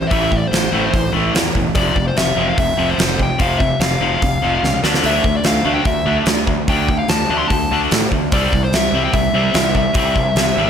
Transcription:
0.07 distorted electric guitar A2 E3 A3, lead electric guitar E5, open hi-hat
0.11 fingered electric bass A1, kick
0.30 distorted electric guitar A2 E3, kick
0.37 lead electric guitar D5
0.47 distorted electric guitar A2, lead electric guitar C5
0.52 fingered electric bass A1, distorted electric guitar E3, snare, open hi-hat
0.72 fingered electric bass A1, distorted electric guitar A2 E3 A3
0.92 fingered electric bass A1, distorted electric guitar A2 E3, kick, open hi-hat
0.96 overdriven electric guitar A2
1.12 fingered electric bass A1, distorted electric guitar A2 E3 A3
1.34 fingered electric bass E2, distorted electric guitar A2 E3, snare, open hi-hat
1.55 fingered electric bass E1, distorted electric guitar A2 E3, kick
1.75 fingered electric bass F1, distorted electric guitar F2 C3 F3, lead electric guitar D5, kick, open hi-hat
1.96 fingered electric bass F1, distorted electric guitar F2 C3, kick
2.08 lead electric guitar C5
2.16 fingered electric bass F1, distorted electric guitar F2 C3, lead electric guitar E5, snare, open hi-hat
2.36 fingered electric bass F1, distorted electric guitar F2 C3 F3
2.49 lead electric guitar F5
2.57 fingered electric bass F1, distorted electric guitar F2 C3, lead electric guitar E5, kick, open hi-hat
2.77 fingered electric bass F1, distorted electric guitar F2 C3 F3
2.90 lead electric guitar C5
2.98 fingered electric bass F1, distorted electric guitar F2 C3, snare, open hi-hat
3.18 distorted electric guitar F2 C3, kick
3.23 lead electric guitar G5
3.38 fingered electric bass F1, distorted electric guitar F2 C3 F3, lead electric guitar F5, kick, open hi-hat
3.58 distorted electric guitar F2 C3, lead electric guitar E5, kick
3.80 fingered electric bass F1, distorted electric guitar F2 C3, lead electric guitar F5, snare, open hi-hat
4.01 fingered electric bass F1, distorted electric guitar F2 C3 F3
4.22 fingered electric bass F1, distorted electric guitar F2 C3, kick, open hi-hat
4.42 fingered electric bass F1, distorted electric guitar F2 C3 F3
4.62 fingered electric bass C#2, distorted electric guitar F2 C3, snare
4.83 fingered electric bass D2, distorted electric guitar D3 A3 D4, snare
4.94 snare
5.03 fingered electric bass D2, distorted electric guitar D3 A3 D4, lead electric guitar E5, open hi-hat
5.24 fingered electric bass D2, distorted electric guitar D3 A3, kick
5.36 lead electric guitar D5
5.44 fingered electric bass D2, distorted electric guitar D3 A3, lead electric guitar F5, snare, open hi-hat
5.64 fingered electric bass D2, distorted electric guitar D3 A3 D4
5.75 lead electric guitar G5
5.85 fingered electric bass D2, distorted electric guitar D3 A3, lead electric guitar E5, kick, open hi-hat
6.06 fingered electric bass D2, distorted electric guitar D3 A3 D4
6.26 fingered electric bass D2, distorted electric guitar D3 A3, snare, open hi-hat
6.47 distorted electric guitar D3 A3, kick
6.68 fingered electric bass D2, distorted electric guitar D3 A3 D4, lead electric guitar G5, kick, open hi-hat
6.89 distorted electric guitar D3 A3, kick
6.99 lead electric guitar F5
7.08 fingered electric bass D2, distorted electric guitar D3 A3, lead electric guitar A5, snare, open hi-hat
7.29 fingered electric bass D2, distorted electric guitar D3 A3 D4
7.38 lead electric guitar C6
7.48 fingered electric bass D2, distorted electric guitar D3 A3, lead electric guitar A5, kick, open hi-hat
7.71 fingered electric bass D2, distorted electric guitar D3 A3 D4
7.91 fingered electric bass A2, distorted electric guitar D3 A3, snare, open hi-hat
8.11 fingered electric bass D2, distorted electric guitar D3 A3, kick
8.32 fingered electric bass C2, distorted electric guitar C3 G3 C4, lead electric guitar D5, kick, open hi-hat
8.53 fingered electric bass C2, distorted electric guitar C3 G3, kick
8.64 lead electric guitar C5
8.72 fingered electric bass C2, distorted electric guitar C3 G3, lead electric guitar E5, snare, open hi-hat
8.92 fingered electric bass C2, distorted electric guitar C3 G3 C4
9.04 lead electric guitar G5
9.13 fingered electric bass C2, distorted electric guitar C3 G3, lead electric guitar E5, kick, open hi-hat
9.33 fingered electric bass C2, distorted electric guitar C3 G3 C4
9.54 fingered electric bass C2, distorted electric guitar C3 G3, snare, open hi-hat
9.75 distorted electric guitar C3 G3, lead electric guitar E5, kick
9.94 fingered electric bass C2, distorted electric guitar C3 G3 C4, kick, open hi-hat
10.16 distorted electric guitar C3 G3, kick
10.35 fingered electric bass C2, distorted electric guitar C3 G3, snare, open hi-hat
10.57 fingered electric bass G#1, distorted electric guitar C3 G3 C4

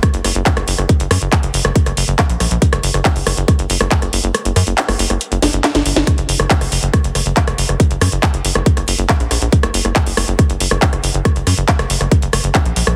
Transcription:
0.03 kick, cross-stick, closed hi-hat
0.14 analog synth bass F#1, closed hi-hat
0.24 analog synth bass F#1, cross-stick, open hi-hat
0.35 analog synth bass F#1, closed hi-hat
0.46 kick, clap, closed hi-hat
0.57 analog synth bass F#1, cross-stick, closed hi-hat
0.68 analog synth bass F#1, open hi-hat
0.78 analog synth bass F#1, cross-stick, closed hi-hat
0.89 kick, closed hi-hat
1.00 analog synth bass F#1, closed hi-hat
1.11 analog synth bass F#2, cross-stick, open hi-hat
1.22 analog synth bass F#1, closed hi-hat
1.32 kick, cross-stick, clap, closed hi-hat
1.43 analog synth bass F#1, closed hi-hat
1.54 analog synth bass F#1, open hi-hat
1.65 analog synth bass F#1, cross-stick, closed hi-hat
1.76 kick, closed hi-hat
1.86 analog synth bass F#1, cross-stick, closed hi-hat
1.97 analog synth bass F#1, open hi-hat
2.08 analog synth bass F#1, closed hi-hat
2.19 kick, cross-stick, clap, closed hi-hat
2.29 analog synth bass A#1, closed hi-hat
2.40 analog synth bass A#1, cross-stick, open hi-hat
2.51 analog synth bass A#1, closed hi-hat
2.62 kick, closed hi-hat
2.73 analog synth bass F#1, cross-stick, closed hi-hat
2.83 analog synth bass F#1, open hi-hat
2.94 analog synth bass F#1, cross-stick, closed hi-hat
3.05 kick, clap, closed hi-hat
3.16 analog synth bass F#1, open hi-hat
3.27 analog synth bass F#1, cross-stick, open hi-hat
3.37 analog synth bass F#1, closed hi-hat
3.48 kick, cross-stick, closed hi-hat
3.59 analog synth bass F#1, closed hi-hat
3.70 analog synth bass F#1, open hi-hat
3.81 analog synth bass F#1, cross-stick, closed hi-hat
3.91 kick, clap, closed hi-hat
4.02 analog synth bass F#1, cross-stick, closed hi-hat
4.13 analog synth bass F#1, open hi-hat
4.24 analog synth bass F#1, closed hi-hat
4.35 cross-stick, closed hi-hat
4.45 analog synth bass F#1, closed hi-hat
4.56 analog synth bass F#2, cross-stick, open hi-hat
4.67 analog synth bass F#1, closed hi-hat
4.78 clap, closed hi-hat
4.88 analog synth bass F#1, cross-stick, open hi-hat
4.99 analog synth bass F#1, open hi-hat
5.10 analog synth bass F#1, cross-stick, closed hi-hat
5.21 closed hi-hat
5.32 analog synth bass F#1, closed hi-hat
5.42 analog synth bass F#1, snare, open hi-hat
5.53 analog synth bass F#1, closed hi-hat
5.64 snare, clap, closed hi-hat
5.75 analog synth bass G1, snare, closed hi-hat
5.86 analog synth bass G1, open hi-hat
5.96 analog synth bass G1, snare, closed hi-hat
6.07 kick, cross-stick, closed hi-hat
6.18 analog synth bass F#1, closed hi-hat
6.29 analog synth bass F#1, open hi-hat
6.40 analog synth bass F#1, cross-stick, closed hi-hat
6.50 kick, clap, closed hi-hat
6.61 analog synth bass F#1, cross-stick, open hi-hat
6.72 analog synth bass F#1, open hi-hat
6.83 analog synth bass F#1, closed hi-hat
6.94 kick, cross-stick, closed hi-hat
7.04 analog synth bass F#1, closed hi-hat
7.15 analog synth bass F#1, cross-stick, open hi-hat
7.26 analog synth bass F#1, closed hi-hat
7.37 kick, clap, closed hi-hat
7.48 analog synth bass F#1, cross-stick, closed hi-hat
7.58 analog synth bass F#1, open hi-hat
7.69 analog synth bass F#1, cross-stick, closed hi-hat
7.80 kick, closed hi-hat
7.91 analog synth bass F#1, closed hi-hat
8.01 analog synth bass F#2, cross-stick, open hi-hat
8.12 analog synth bass F#1, closed hi-hat
8.23 kick, cross-stick, clap, closed hi-hat
8.34 analog synth bass F#1, closed hi-hat
8.45 analog synth bass F#1, open hi-hat
8.55 analog synth bass F#1, cross-stick, closed hi-hat
8.66 kick, closed hi-hat
8.77 analog synth bass F#1, cross-stick, closed hi-hat
8.88 analog synth bass F#1, open hi-hat
8.99 analog synth bass F#1, closed hi-hat
9.09 kick, cross-stick, clap, closed hi-hat
9.20 analog synth bass A#1, closed hi-hat
9.31 analog synth bass A#1, cross-stick, open hi-hat
9.42 analog synth bass A#1, closed hi-hat
9.52 kick, closed hi-hat
9.63 analog synth bass F#1, cross-stick, closed hi-hat
9.74 analog synth bass F#1, open hi-hat
9.85 analog synth bass F#1, cross-stick, closed hi-hat
9.96 kick, clap, closed hi-hat
10.06 analog synth bass F#1, open hi-hat
10.17 analog synth bass F#1, cross-stick, open hi-hat
10.28 analog synth bass F#1, closed hi-hat
10.39 kick, cross-stick, closed hi-hat
10.50 analog synth bass F#1, closed hi-hat
10.60 analog synth bass F#1, open hi-hat
10.71 analog synth bass F#1, cross-stick, closed hi-hat
10.82 kick, clap, closed hi-hat
10.93 analog synth bass F#1, cross-stick, closed hi-hat
11.04 analog synth bass F#1, open hi-hat
11.14 analog synth bass F#1, closed hi-hat
11.25 kick, cross-stick, closed hi-hat
11.36 analog synth bass F#1, closed hi-hat
11.47 analog synth bass F#2, cross-stick, open hi-hat
11.58 analog synth bass F#1, closed hi-hat
11.68 kick, clap, closed hi-hat
11.79 analog synth bass F#1, cross-stick, closed hi-hat
11.90 analog synth bass F#1, open hi-hat
12.01 analog synth bass F#1, cross-stick, closed hi-hat
12.12 kick, closed hi-hat
12.22 analog synth bass F#1, closed hi-hat
12.33 analog synth bass F#1, cross-stick, open hi-hat
12.44 analog synth bass F#1, closed hi-hat
12.55 kick, cross-stick, clap, closed hi-hat
12.65 analog synth bass A#1, closed hi-hat
12.76 analog synth bass A#1, open hi-hat
12.87 analog synth bass A#1, cross-stick, closed hi-hat

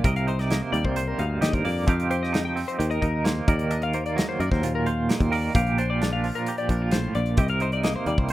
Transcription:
0.04 picked electric bass C2, clean electric guitar C3 A#4 D#5, kick, closed hi-hat
0.16 clean electric guitar F5, closed hi-hat
0.27 clean electric guitar D#4 C5, closed hi-hat
0.39 clean electric guitar D5, snare, closed hi-hat
0.50 clean electric guitar A#3 D#5, snare, closed hi-hat
0.62 clean electric guitar C5
0.72 picked electric bass D#2, clean electric guitar G3 D5, closed hi-hat
0.85 picked electric bass C2, clean electric guitar C5, kick
0.96 clean electric guitar C5, closed hi-hat
1.08 clean electric guitar A#4
1.18 picked electric bass D2, clean electric guitar G2 D#4 F5, closed hi-hat
1.41 picked electric bass D#2, clean electric guitar G4 D#5, snare, closed hi-hat
1.53 clean electric guitar A#4 C5, kick, closed hi-hat
1.65 picked electric bass F2, clean electric guitar A#3 D5, open hi-hat
1.87 picked electric bass F2, clean electric guitar F3 C4 D#4 G4 F5, kick, closed hi-hat
2.00 closed hi-hat
2.10 clean electric guitar G4 C5, closed hi-hat
2.23 clean electric guitar D#5, snare
2.33 clean electric guitar D#4, snare, closed hi-hat
2.45 clean electric guitar G5
2.56 clean electric guitar C4, open hi-hat
2.68 clean electric guitar C5, closed hi-hat
2.79 picked electric bass D#2, clean electric guitar D#3 G4, closed hi-hat
2.90 clean electric guitar A#4 D#5, closed hi-hat
3.02 picked electric bass D#2, clean electric guitar D#4 A#4, kick, closed hi-hat
3.24 clean electric guitar A#3 C5, snare, closed hi-hat
3.48 picked electric bass D#2, clean electric guitar D#3 A#4 D5, kick, closed hi-hat
3.59 closed hi-hat
3.70 clean electric guitar D4 D#5, closed hi-hat
3.82 clean electric guitar F4 F5, closed hi-hat
3.93 clean electric guitar A#3 C5, closed hi-hat
4.06 clean electric guitar D5, closed hi-hat
4.16 clean electric guitar F#3 D#5, snare, closed hi-hat
4.29 clean electric guitar C5
4.40 picked electric bass F#2, clean electric guitar A#4 D5, closed hi-hat
4.52 picked electric bass D#2, clean electric guitar C5, kick, snare
4.63 clean electric guitar A#2 F4, closed hi-hat
4.75 clean electric guitar A#4
4.86 clean electric guitar C5 F5, closed hi-hat
5.09 clean electric guitar A#3 D#5, snare, closed hi-hat
5.20 picked electric bass D#2, clean electric guitar C5, kick, closed hi-hat
5.31 clean electric guitar D#3 A#4 D5, open hi-hat
5.54 picked electric bass A#1, clean electric guitar A#2 G4 F5, kick, closed hi-hat
5.67 closed hi-hat
5.78 clean electric guitar D4 C5, closed hi-hat
5.90 clean electric guitar F4 D5
6.02 clean electric guitar D4, snare, closed hi-hat
6.13 clean electric guitar F5
6.24 clean electric guitar F3, open hi-hat
6.35 clean electric guitar A#4, closed hi-hat
6.46 clean electric guitar G4, closed hi-hat
6.58 clean electric guitar D5, closed hi-hat
6.69 picked electric bass A#1, clean electric guitar A#2 D4 A#4, kick, closed hi-hat
6.82 clean electric guitar F4
6.91 clean electric guitar A2 C5, snare, closed hi-hat
7.15 picked electric bass A#1, clean electric guitar A#2 D5, closed hi-hat
7.26 closed hi-hat
7.37 picked electric bass C2, clean electric guitar C3 G4 D#5, kick, closed hi-hat
7.48 clean electric guitar A#4 F5, closed hi-hat
7.60 clean electric guitar D#4 C5, closed hi-hat
7.72 clean electric guitar D5, closed hi-hat
7.83 clean electric guitar A#3 D#5, snare, closed hi-hat
7.96 clean electric guitar C5
8.06 picked electric bass D#2, clean electric guitar G3 D5, closed hi-hat
8.18 picked electric bass C2, clean electric guitar C5, kick
8.29 closed hi-hat

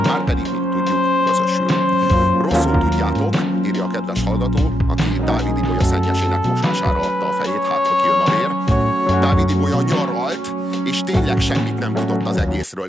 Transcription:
Already playing: reed electric piano F#3 A#3 C#4 F4, ambient pad F#3 C#4, muted trumpet A#4
0.04 snare, closed hi-hat
0.27 kick
0.45 muted trumpet C5, closed hi-hat
0.86 closed hi-hat
1.27 closed hi-hat
1.69 muted trumpet C5, snare, closed hi-hat
2.09 fingered electric bass F#2, reed electric piano F#3 A#3 C#4, kick, closed hi-hat
2.13 reed electric piano F4
2.47 fingered electric bass D#2, reed electric piano F#3 A#3, closed hi-hat
2.53 reed electric piano C#4 F4, muted trumpet A#4
2.74 kick
2.92 closed hi-hat
3.15 fingered electric bass G#2, closed hi-hat
3.33 snare, closed hi-hat
3.75 closed hi-hat
4.16 fingered electric bass A#1, closed hi-hat
4.57 kick, closed hi-hat
4.80 kick
4.98 snare, closed hi-hat
5.19 reed electric piano F#3 A#3 C#4 D#4
5.39 muted trumpet G#4, closed hi-hat
5.63 snare
5.78 fingered electric bass F#2, reed electric piano F#3 A3, ambient pad F#3 C#4, muted trumpet A4, kick, closed hi-hat
5.83 reed electric piano C#4 F#4
6.03 closed hi-hat
6.21 closed hi-hat
6.44 fingered electric bass B2, closed hi-hat
6.62 muted trumpet B4, snare, closed hi-hat
6.86 kick
7.03 closed hi-hat
7.44 muted trumpet C#5, closed hi-hat
7.86 closed hi-hat
8.26 snare, closed hi-hat
8.67 fingered electric bass A2, reed electric piano F#3 A3 C#4 F#4, kick, closed hi-hat
8.71 muted trumpet C#5
9.06 fingered electric bass F#2, reed electric piano F#3 A3, closed hi-hat
9.11 reed electric piano C#4 F#4
9.32 kick
9.50 closed hi-hat
9.72 fingered electric bass B2, closed hi-hat
9.91 snare, closed hi-hat
10.32 closed hi-hat
10.73 closed hi-hat
11.13 fingered electric bass A2, reed electric piano F#3 A3 C#4 F#4, kick, closed hi-hat
11.37 kick
11.55 snare, closed hi-hat
11.95 reed electric piano F#3 A3 C#4 F#4, closed hi-hat
12.21 snare
12.35 fingered electric bass D#2, reed electric piano F#3 A#3, kick, closed hi-hat
12.40 reed electric piano C#4 F4

